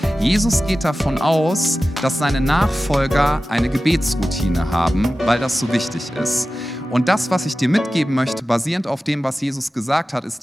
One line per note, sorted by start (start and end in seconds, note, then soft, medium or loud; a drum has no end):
0.00 0.46 E1 loud
0.00 2.57 E3 medium
0.00 0.25 G3 loud
0.00 2.59 B3 medium
0.00 2.59 D4 medium
0.00 0.25 E4 medium
0.00 2.59 G4 loud
0.00 0.25 D5 loud
0.00 kick loud
0.00 shaker medium
0.20 shaker soft
0.20 shaker medium
0.36 closed hi-hat medium
0.36 shaker medium
0.52 0.80 F#1 loud
0.52 0.73 G3 medium
0.52 0.73 E4 medium
0.52 0.73 D5 medium
0.52 kick medium
0.52 shaker medium
0.68 shaker medium
0.85 shaker medium
0.85 shaker soft
1.00 1.15 E1 medium
1.00 1.21 G3 medium
1.00 1.22 E4 medium
1.00 1.22 D5 medium
1.00 kick medium
1.00 cross-stick loud
1.00 closed hi-hat medium
1.00 shaker medium
1.17 cross-stick medium
1.17 shaker medium
1.32 shaker medium
1.49 shaker medium
1.49 shaker soft
1.65 closed hi-hat medium
1.65 shaker medium
1.82 kick loud
1.82 shaker medium
1.97 clap medium
1.97 shaker medium
2.14 shaker medium
2.29 2.57 E1 loud
2.29 closed hi-hat medium
2.29 shaker medium
2.46 shaker medium
2.61 3.04 F#1 loud
2.61 2.83 A#3 loud
2.61 5.17 A#3 medium
2.61 5.17 C#4 medium
2.61 2.83 F#4 medium
2.61 5.17 F#4 medium
2.61 2.83 C#5 loud
2.61 kick loud
2.61 shaker medium
2.78 shaker soft
2.78 shaker medium
2.93 cross-stick loud
2.93 closed hi-hat medium
2.93 shaker medium
3.10 3.38 E1 loud
3.10 3.31 A#3 medium
3.10 3.31 F#4 medium
3.10 3.31 C#5 medium
3.10 shaker medium
3.26 shaker medium
3.43 shaker medium
3.43 shaker soft
3.58 3.73 F#1 medium
3.58 3.79 A#3 medium
3.58 3.80 F#4 medium
3.58 3.80 C#5 medium
3.58 kick medium
3.58 cross-stick loud
3.58 closed hi-hat medium
3.58 high timbale medium
3.58 shaker medium
3.75 cross-stick medium
3.75 shaker medium
3.90 4.33 F#1 loud
3.90 high tom medium
3.90 shaker medium
4.07 high tom medium
4.07 shaker medium
4.23 closed hi-hat medium
4.23 mid tom medium
4.23 high timbale medium
4.23 shaker medium
4.40 4.67 F#1 medium
4.40 mid tom medium
4.40 shaker medium
4.55 mid tom loud
4.55 shaker medium
4.72 mid tom medium
4.72 shaker medium
4.87 5.02 G1 loud
4.87 closed hi-hat medium
4.87 floor tom loud
4.87 shaker medium
5.04 floor tom loud
5.04 high timbale medium
5.04 shaker medium
5.19 7.75 B2 medium
5.19 5.41 B3 medium
5.19 7.75 B3 medium
5.19 7.75 D4 medium
5.19 5.41 F#4 medium
5.19 7.75 F#4 medium
5.19 5.41 D5 loud
5.19 downlifter medium
5.68 5.89 B3 medium
5.68 5.89 F#4 medium
5.68 5.89 D5 medium
6.16 6.38 B3 medium
6.16 6.38 F#4 medium
6.16 6.38 D5 medium
7.77 8.40 A2 medium
7.77 7.99 A3 medium
7.77 8.40 A3 medium
7.77 8.40 C#4 medium
7.77 7.99 E4 medium
7.77 8.40 E4 medium
7.77 7.99 C#5 loud
8.27 8.40 A3 medium
8.27 8.40 E4 medium
8.27 8.40 C#5 medium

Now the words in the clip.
Jesus geht davon aus, dass seine Nachfolger eine Gebetsroutine haben, weil das so wichtig ist. Und das, was ich dir mitgeben möchte, basierend auf dem, was Jesus gesagt hat, ist